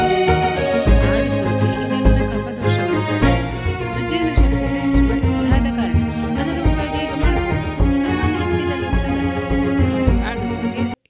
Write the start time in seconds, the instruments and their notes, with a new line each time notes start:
Already playing: french horn section F#4, violin section D#5 F#5, flute F#5
0.27 cello section D#2, double bass section D#2, viola section A#4
0.43 cello section D#2, viola section A#4
0.56 double bass section D#2, cello section D#2, french horn section C#4, viola section A#4, violin section C#5, flute C#5
0.72 cello section D#2, viola section A#4
0.85 double bass section G#1, cello section G#2, french horn section C#4, viola section G#4 C5, violin section C#5 G#5, flute C#5, taiko
1.02 cello section G#2, viola section G#4 C5
1.16 double bass section G#1, cello section G#2, viola section G#4 C5
1.31 cello section G#2, viola section G#4 C5
1.44 double bass section G#1, cello section G#2, french horn section C4, viola section G#4 C5, flute C5, violin section C5
1.60 cello section G#2, viola section G#4 C5
1.74 double bass section G#1, cello section G#2, viola section G#4 C5
1.89 cello section G#2, viola section G#4 C5
2.03 double bass section G#1, cello section G#2, viola section G#4 C5, taiko
2.19 cello section G#2, viola section G#4 C5
2.33 double bass section G#1, cello section G#2, viola section G#4 C5
2.62 double bass section G#1, cello section G#2 F4, french horn section G#3, viola section G#4 C5
2.78 cello section G#2, viola section G#4 C5
2.92 double bass section G#1, cello section G#2 D#4, french horn section F#3, viola section G#4 C5
3.08 cello section G#2, viola section G#4 C5
3.20 double bass section A#1, french horn section F3, cello section C#4, viola section A#4, violin section C#5 F5, taiko
3.49 double bass section A#1, french horn section A#3, cello section F#4, violin section A#4, viola section A#4
3.65 double bass section A#1, violin section F4, viola section A#4, taiko low-mid
3.78 double bass section A#1, french horn section A#3, cello section F4, viola section A#4, violin section C#5
3.94 double bass section A#1, violin section F4, viola section A#4
4.08 double bass section A#1, viola section A#4, violin section A#4
4.22 double bass section A#1, violin section F4, viola section A#4
4.34 double bass section A#1, french horn section F3, cello section C#4, viola section A#4, taiko
4.39 violin section C#5
4.51 double bass section A#1, violin section F4, viola section A#4
4.65 double bass section A#1, viola section A#4, violin section A#4
4.78 double bass section A#1, violin section F4, viola section A#4
4.93 double bass section A#1, viola section A#4, violin section C#5, taiko
5.08 double bass section A#1, violin section F4, viola section A#4
5.21 double bass section A#1, french horn section D#3, cello section C4, viola section A#4, violin section A#4, taiko low-mid
5.37 double bass section A#1, violin section F4, viola section A#4
5.50 double bass section D#2, french horn section D#3, cello section A#3, viola section A#4, violin section D#5 G5, taiko
5.79 double bass section D#2, violin section A#4, viola section A#4
5.93 double bass section D#2, violin section G4, viola section A#4, taiko low-mid
6.07 double bass section D#2, viola section A#4, violin section D#5
6.22 double bass section D#2, violin section G4, viola section A#4
6.36 double bass section D#2, french horn section F3, cello section C#4, viola section A#4, violin section A#4
6.50 double bass section D#2, violin section G4, viola section A#4
6.64 double bass section D#2, french horn section G3, cello section D#4, viola section A#4, violin section D#5, taiko
6.77 double bass section D#2, violin section G4, viola section A#4
6.91 double bass section D#2, violin section A#4, viola section A#4
7.06 double bass section D#2, violin section G4, viola section A#4
7.19 double bass section D#2, french horn section G#3, cello section F4, viola section A#4, violin section D#5, taiko
7.35 double bass section D#2, violin section G4, viola section A#4
7.49 double bass section D#2, french horn section G3, cello section D#4, violin section A#4, viola section A#4, taiko low-mid
7.63 double bass section D#2, violin section G4, viola section A#4
7.77 double bass section F2, french horn section F3, cello section C#4, viola section G#4, violin section C#5 G#5, taiko
8.06 double bass section F2, french horn section A#3, cello section F#4, violin section G#4, viola section G#4
8.21 double bass section F2, violin section F4, viola section G#4, taiko low-mid
8.36 double bass section F2, french horn section G#3, cello section F4, viola section G#4, violin section C#5
8.49 double bass section F2, violin section F4, viola section G#4
8.64 double bass section F2, violin section G#4, viola section G#4
8.78 double bass section F2, violin section F4, viola section G#4
8.91 double bass section F2, french horn section F3, cello section C#4, viola section G#4, violin section C#5, taiko
9.06 double bass section F2, violin section F4, viola section G#4
9.20 double bass section F2, violin section G#4, viola section G#4
9.34 double bass section F2, violin section F4, viola section G#4
9.48 double bass section F2, viola section G#4, violin section C#5, taiko
9.62 double bass section F2, violin section F4, viola section G#4
9.78 double bass section F2, french horn section D#3, cello section C4, viola section G#4, violin section G#4, taiko low-mid
9.91 double bass section F2, violin section F4, viola section G#4
10.05 double bass section F#2, french horn section C#3, cello section A#3, viola section A#4, violin section C#5 F#5, taiko
10.33 double bass section F#2, violin section A#4, viola section A#4
10.48 double bass section F#2, violin section F#4, viola section A#4
10.62 double bass section F#2, viola section A#4, violin section C#5
10.76 double bass section F#2, violin section F#4, viola section A#4
10.90 violin section A#4, viola section A#4